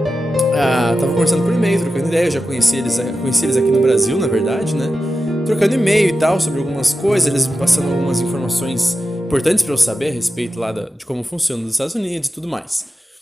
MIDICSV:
0, 0, Header, 1, 2, 480
1, 0, Start_track
1, 0, Key_signature, -2, "major"
1, 0, Tempo, 560748
1, 51, Time_signature, 4, 2, 24, 8
1, 2931, Tempo, 595238
1, 3891, Tempo, 638978
1, 4371, Tempo, 683371
1, 4851, Tempo, 741656
1, 5331, Tempo, 818554
1, 5811, Tempo, 851064
1, 7700, End_track
2, 0, Start_track
2, 0, Title_t, "Nylon-string guitar"
2, 0, Program_c, 0, 24
2, 47, Note_on_c, 0, 74, 91
2, 58, Note_on_c, 0, 46, 76
2, 286, Note_off_c, 0, 74, 0
2, 293, Note_on_c, 0, 72, 82
2, 480, Note_on_c, 0, 68, 61
2, 526, Note_on_c, 0, 53, 59
2, 527, Note_off_c, 0, 72, 0
2, 535, Note_on_c, 0, 70, 79
2, 765, Note_off_c, 0, 68, 0
2, 769, Note_on_c, 0, 65, 46
2, 990, Note_off_c, 0, 70, 0
2, 996, Note_off_c, 0, 53, 0
2, 1000, Note_on_c, 0, 70, 76
2, 1007, Note_on_c, 0, 53, 61
2, 1243, Note_off_c, 0, 65, 0
2, 1256, Note_on_c, 0, 65, 46
2, 1484, Note_off_c, 0, 53, 0
2, 1494, Note_on_c, 0, 53, 58
2, 1943, Note_off_c, 0, 46, 0
2, 1947, Note_off_c, 0, 65, 0
2, 1968, Note_off_c, 0, 70, 0
2, 1970, Note_on_c, 0, 43, 66
2, 1974, Note_off_c, 0, 53, 0
2, 2213, Note_on_c, 0, 58, 59
2, 2452, Note_on_c, 0, 62, 52
2, 2683, Note_off_c, 0, 58, 0
2, 2687, Note_on_c, 0, 58, 56
2, 2935, Note_on_c, 0, 67, 54
2, 3169, Note_off_c, 0, 62, 0
2, 3179, Note_on_c, 0, 62, 55
2, 3405, Note_off_c, 0, 67, 0
2, 3420, Note_on_c, 0, 67, 52
2, 3652, Note_off_c, 0, 58, 0
2, 3655, Note_on_c, 0, 58, 52
2, 3869, Note_off_c, 0, 62, 0
2, 3870, Note_off_c, 0, 67, 0
2, 3893, Note_off_c, 0, 43, 0
2, 3897, Note_on_c, 0, 51, 69
2, 4133, Note_off_c, 0, 58, 0
2, 4133, Note_on_c, 0, 58, 59
2, 4387, Note_on_c, 0, 65, 55
2, 4606, Note_off_c, 0, 58, 0
2, 4614, Note_on_c, 0, 58, 60
2, 4862, Note_on_c, 0, 70, 60
2, 5085, Note_off_c, 0, 65, 0
2, 5093, Note_on_c, 0, 65, 50
2, 5332, Note_off_c, 0, 51, 0
2, 5334, Note_on_c, 0, 50, 47
2, 5562, Note_off_c, 0, 50, 0
2, 5564, Note_on_c, 0, 48, 53
2, 5785, Note_off_c, 0, 65, 0
2, 5787, Note_off_c, 0, 70, 0
2, 5811, Note_off_c, 0, 48, 0
2, 5818, Note_on_c, 0, 46, 56
2, 5874, Note_on_c, 0, 53, 50
2, 5927, Note_off_c, 0, 58, 0
2, 5929, Note_on_c, 0, 62, 49
2, 5986, Note_on_c, 0, 65, 46
2, 6044, Note_on_c, 0, 70, 45
2, 7700, Note_off_c, 0, 46, 0
2, 7700, Note_off_c, 0, 53, 0
2, 7700, Note_off_c, 0, 62, 0
2, 7700, Note_off_c, 0, 65, 0
2, 7700, Note_off_c, 0, 70, 0
2, 7700, End_track
0, 0, End_of_file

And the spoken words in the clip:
uh, tava conversando por e-mail, trocando ideia, já conheci eles, conheci eles aqui no Brasil, na verdade, né? Trocando e-mail e tal sobre algumas coisas, eles me passando algumas informações importantes para eu saber a respeito lá da, de como funciona nos Estados Unidos e tudo mais.